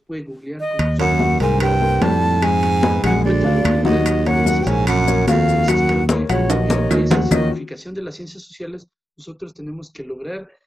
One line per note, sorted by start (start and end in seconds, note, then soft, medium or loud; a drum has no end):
0.60 0.97 D#5 medium
0.79 1.37 D#2 medium
0.79 high conga soft
0.79 high timbale medium
0.79 claves medium
0.99 1.38 F#2 medium
0.99 1.16 A#3 medium
0.99 1.17 A#4 medium
0.99 1.17 C#5 medium
0.99 1.38 F#5 medium
0.99 high conga soft
0.99 high timbale medium
1.19 1.37 F#3 medium
1.19 1.37 F#4 medium
1.19 1.37 F#5 medium
1.19 high conga medium
1.40 1.98 C2 medium
1.40 1.60 G#2 medium
1.40 1.74 A#3 medium
1.40 1.74 A#4 medium
1.40 1.74 C5 medium
1.40 1.60 G#5 medium
1.40 high conga soft
1.40 high timbale medium
1.60 2.03 G2 medium
1.60 2.04 G5 medium
1.60 high conga soft
1.60 high timbale loud
1.60 claves medium
1.81 1.98 A#3 medium
1.81 1.98 A#4 medium
1.81 1.99 C5 medium
1.81 high conga soft
2.01 2.98 F2 medium
2.01 2.44 A2 medium
2.01 2.35 G3 medium
2.01 2.35 G4 medium
2.01 2.35 G5 medium
2.01 2.45 A5 loud
2.01 high conga medium
2.01 high timbale medium
2.01 low timbale medium
2.22 high conga soft
2.42 3.04 G#2 medium
2.42 2.76 G#3 medium
2.42 2.76 G#4 medium
2.42 2.76 G#5 medium
2.42 3.05 G#5 loud
2.42 high conga soft
2.42 high timbale medium
2.42 claves medium
2.62 high conga soft
2.62 high timbale medium
2.83 3.00 B3 medium
2.83 3.00 B4 medium
2.83 3.00 D#5 medium
2.83 high conga medium
3.03 3.42 A#1 medium
3.03 3.23 F#2 medium
3.03 3.37 G#3 medium
3.03 3.37 G#4 medium
3.03 3.24 F#5 medium
3.03 3.37 G#5 medium
3.03 high conga soft
3.03 high timbale medium
3.03 claves medium
3.24 3.82 D2 medium
3.24 3.82 D5 medium
3.24 high conga soft
3.44 3.64 D2 medium
3.44 3.78 D4 medium
3.44 3.78 D5 medium
3.44 3.78 F5 medium
3.44 high conga soft
3.65 4.61 D#2 medium
3.65 high conga medium
3.65 high timbale loud
3.65 claves medium
3.85 4.28 D#2 medium
3.85 4.19 F#3 medium
3.85 4.19 F#4 medium
3.85 4.28 D#5 medium
3.85 4.19 F#5 medium
3.85 high conga medium
4.06 high conga soft
4.06 high timbale medium
4.06 claves medium
4.06 maracas medium
4.26 4.63 F#2 medium
4.26 4.43 A#3 medium
4.26 4.43 A#4 medium
4.26 4.43 C#5 medium
4.26 4.65 F#5 medium
4.26 high conga soft
4.26 high timbale medium
4.46 4.63 F#3 medium
4.46 4.63 F#4 medium
4.46 4.63 F#5 medium
4.46 high conga medium
4.46 maracas medium
4.61 4.69 G2 medium
4.61 4.69 G5 medium
4.66 5.24 A#1 medium
4.66 4.87 G#2 medium
4.66 5.00 A#3 medium
4.66 5.00 A#4 medium
4.66 5.00 C#5 medium
4.66 4.87 G#5 medium
4.66 high conga soft
4.66 high timbale medium
4.66 maracas soft
4.87 5.25 F#2 medium
4.87 5.26 F#5 medium
4.87 high conga soft
4.87 high timbale medium
4.87 claves medium
4.87 maracas medium
5.07 5.24 A#3 medium
5.07 5.24 A#4 medium
5.07 5.24 C#5 medium
5.07 high conga soft
5.07 maracas medium
5.27 6.23 D#2 medium
5.27 5.71 F2 medium
5.27 5.61 D#3 medium
5.27 5.61 F#4 medium
5.27 5.62 F5 medium
5.27 5.71 F5 medium
5.27 high conga medium
5.27 high timbale medium
5.27 low timbale medium
5.27 maracas medium
5.48 high conga soft
5.48 maracas soft
5.68 6.03 F#2 medium
5.68 6.02 F#3 medium
5.68 6.02 F#4 medium
5.68 6.02 F#5 medium
5.68 6.03 F#5 loud
5.68 high conga soft
5.68 high timbale medium
5.68 claves medium
5.68 maracas medium
5.89 high conga soft
5.89 high timbale medium
6.08 6.25 A#3 medium
6.08 6.26 A#4 medium
6.08 6.26 C#5 medium
6.08 high conga loud
6.08 maracas medium
6.29 6.86 A#1 medium
6.29 6.52 C#2 medium
6.29 6.63 F#3 medium
6.29 6.63 F#4 medium
6.29 6.52 C#5 medium
6.29 6.63 F#5 medium
6.29 high conga soft
6.29 high timbale medium
6.29 claves medium
6.29 maracas soft
6.50 7.11 D#2 medium
6.50 7.11 D#5 medium
6.50 high conga soft
6.50 high timbale medium
6.50 maracas medium
6.70 7.04 A#3 medium
6.70 7.04 A#4 medium
6.70 7.04 C#5 medium
6.70 high conga medium
6.70 maracas medium
6.91 7.27 D#2 medium
6.91 low timbale loud
6.91 claves medium
6.91 maracas medium
7.11 7.28 F#3 medium
7.11 7.28 F#4 medium
7.11 7.28 F#5 medium
7.11 low conga medium
7.11 low timbale loud
7.11 maracas soft
7.31 7.50 D#2 loud
7.31 7.50 D#3 medium
7.31 7.50 A#3 medium
7.31 7.50 C#4 medium
7.31 7.50 D#4 medium
7.31 7.50 F4 medium
7.31 7.50 F#4 medium
7.31 7.50 D#5 medium
7.31 low conga medium
7.31 low timbale medium
7.31 claves medium
7.31 maracas medium